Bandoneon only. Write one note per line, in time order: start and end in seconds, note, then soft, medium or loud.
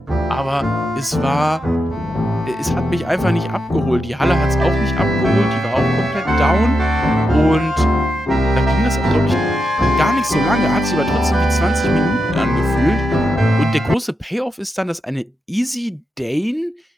0.10 0.62 G4 medium
0.62 0.97 F4 medium
1.01 1.06 E4 medium
1.13 1.36 D4 medium
1.39 1.62 C4 medium
1.64 1.75 B3 medium
1.90 3.67 A3 medium
4.22 5.20 E4 medium
4.22 5.21 G4 medium
4.22 4.58 C5 medium
4.61 4.67 D5 medium
4.67 4.74 E5 medium
4.74 4.97 D5 medium
4.99 5.23 E5 medium
5.24 5.74 C#5 medium
5.24 5.73 E5 medium
5.24 5.64 G5 medium
5.62 5.68 F5 medium
5.75 6.23 G4 medium
5.75 6.23 C#5 medium
5.75 6.11 E5 medium
6.14 6.26 F5 medium
6.26 6.77 A4 medium
6.26 7.24 C5 medium
6.26 6.50 F#5 loud
6.53 6.79 E5 medium
6.79 7.25 F#4 medium
6.79 7.25 A4 medium
6.79 7.13 D5 medium
7.16 7.22 E5 medium
7.28 8.25 C5 medium
7.28 7.76 F5 medium
8.29 9.26 G4 medium
8.29 8.65 A#4 medium
8.29 8.64 E5 medium
8.66 9.25 A#4 medium
8.66 9.25 E5 medium
8.66 9.05 G5 medium
9.05 9.16 A5 medium
9.30 10.27 C5 medium
9.30 10.27 D5 medium
9.30 9.77 G#5 medium
9.82 10.28 G#5 medium
9.82 10.33 C6 loud
10.32 10.82 D5 medium
10.32 11.29 G5 medium
10.32 10.83 B5 loud
10.83 11.31 D5 medium
10.83 11.30 A5 medium
11.32 12.31 B4 medium
11.32 12.31 D5 medium
11.32 12.05 G5 medium
12.35 13.33 E4 medium
12.35 12.73 G4 medium
12.35 12.72 C5 medium
12.75 13.34 G4 medium
12.75 13.14 D5 medium
13.12 13.35 E5 medium
13.37 13.88 C5 medium
13.37 13.87 E5 medium
13.37 13.76 G5 medium
13.76 13.87 F5 medium
13.89 13.94 A4 medium
13.89 13.94 C5 medium
13.89 13.94 E5 medium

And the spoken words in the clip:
Aber es war e es hat mich einfach nicht abgeholt. Die Halle hat's auch nicht abgeholt, die war auch komplett down. Und dann ging das auch, glaube ich, gar nicht so lange, hat sich aber trotzdem wie 20 Minuten angefühlt. Und der große Payoff ist dann, dass eine Izzy Dane,